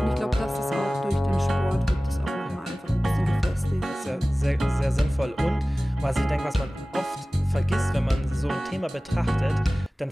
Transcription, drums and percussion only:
0.16 closed hi-hat
0.33 kick, cross-stick, closed hi-hat
0.55 closed hi-hat
0.71 open hi-hat
0.94 closed hi-hat
1.10 closed hi-hat
1.33 closed hi-hat
1.49 closed hi-hat
1.71 closed hi-hat
1.87 kick, cross-stick, closed hi-hat
2.10 closed hi-hat
2.27 closed hi-hat
2.49 closed hi-hat
2.66 cross-stick, closed hi-hat
2.87 closed hi-hat
3.04 closed hi-hat
3.26 closed hi-hat
3.43 kick, cross-stick, closed hi-hat
3.65 closed hi-hat
3.82 open hi-hat
4.04 closed hi-hat
4.21 closed hi-hat
4.43 closed hi-hat
4.60 closed hi-hat
4.82 closed hi-hat
4.98 kick, cross-stick, closed hi-hat
5.21 closed hi-hat
5.38 closed hi-hat
5.61 closed hi-hat
5.77 closed hi-hat
5.99 closed hi-hat
6.16 closed hi-hat
6.38 closed hi-hat
6.55 kick, cross-stick, closed hi-hat
6.77 closed hi-hat
6.93 open hi-hat
7.16 closed hi-hat
7.33 closed hi-hat
7.55 closed hi-hat
7.72 closed hi-hat
7.94 closed hi-hat
8.10 kick, cross-stick, closed hi-hat
8.33 closed hi-hat
8.50 open hi-hat
8.72 closed hi-hat
8.89 closed hi-hat
9.10 closed hi-hat
9.27 closed hi-hat
9.49 closed hi-hat
9.66 kick, cross-stick, closed hi-hat

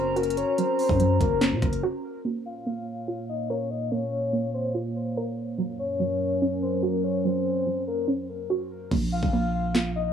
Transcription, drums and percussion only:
0.16 closed hi-hat
0.23 closed hi-hat
0.30 closed hi-hat
0.37 closed hi-hat
0.58 closed hi-hat
0.79 open hi-hat
0.89 kick
1.00 closed hi-hat
1.21 kick, closed hi-hat
1.41 snare, clap, closed hi-hat
1.62 kick, cross-stick, closed hi-hat
1.73 closed hi-hat
8.91 kick, crash
9.23 kick
9.75 snare, clap

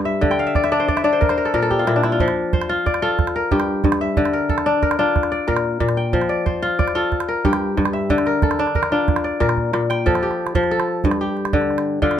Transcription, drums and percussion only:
0.23 calabash thump
0.31 calabash click
0.55 calabash thump, calabash click
0.64 calabash click
0.88 calabash thump
0.97 calabash click
1.22 calabash thump
1.29 calabash click
1.46 calabash click
1.54 calabash thump
1.71 calabash thump
1.87 calabash click
2.03 calabash click
2.20 calabash thump
2.28 calabash click
2.53 calabash thump
2.62 calabash click
2.86 calabash thump, calabash click
2.94 calabash click
3.19 calabash thump, calabash click
3.27 calabash click
3.51 calabash thump
3.60 calabash click
3.84 calabash thump, calabash click
3.92 calabash click
4.17 calabash thump
4.25 calabash click
4.49 calabash thump
4.58 calabash click
4.83 calabash thump, calabash click
4.91 calabash click
5.16 calabash thump, calabash click
5.23 calabash click
5.49 calabash thump
5.57 calabash click
5.80 calabash thump, calabash click
5.89 calabash click
6.13 calabash thump
6.21 calabash click
6.46 calabash thump
6.79 calabash thump, calabash click
6.88 calabash click
7.12 calabash thump, calabash click
7.20 calabash click
7.45 calabash thump
7.53 calabash click
7.78 calabash thump, calabash click
7.85 calabash click
8.10 calabash thump
8.18 calabash click
8.26 calabash click
8.42 calabash thump, calabash click
8.51 calabash click
8.59 calabash click
8.67 calabash click
8.75 calabash thump
8.83 calabash click
9.08 calabash thump, calabash click
9.16 calabash click
9.41 calabash thump, calabash click
9.49 calabash click
9.57 calabash thump
9.74 calabash click
9.91 calabash click
10.07 calabash thump
10.15 calabash click
10.23 calabash click
10.31 calabash click
10.47 calabash click
10.55 calabash thump
10.63 calabash click
10.80 calabash click
11.04 calabash thump
11.11 calabash click
11.37 calabash click
11.45 calabash click
11.53 calabash thump
11.61 calabash click
11.70 calabash click
11.78 calabash click
12.02 calabash thump
12.11 calabash click

